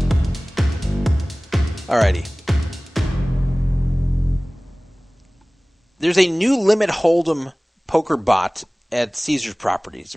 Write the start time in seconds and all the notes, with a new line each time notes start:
Already playing: F1
0.01 snare, closed hi-hat
0.11 kick, closed hi-hat, ride
0.25 closed hi-hat
0.34 snare, open hi-hat, ride
0.48 closed hi-hat
0.58 kick, snare, closed hi-hat, ride
0.72 snare, closed hi-hat
0.82 G1, open hi-hat, ride
1.06 kick, closed hi-hat
1.20 closed hi-hat
1.30 open hi-hat
1.44 closed hi-hat
1.53 kick, snare, closed hi-hat
1.67 closed hi-hat
1.77 open hi-hat
1.91 closed hi-hat
2.01 kick, closed hi-hat
2.15 closed hi-hat
2.25 open hi-hat
2.39 closed hi-hat
2.49 kick, snare, closed hi-hat
2.63 closed hi-hat
2.73 open hi-hat
2.86 closed hi-hat
2.97 F1, kick, snare, clap, impact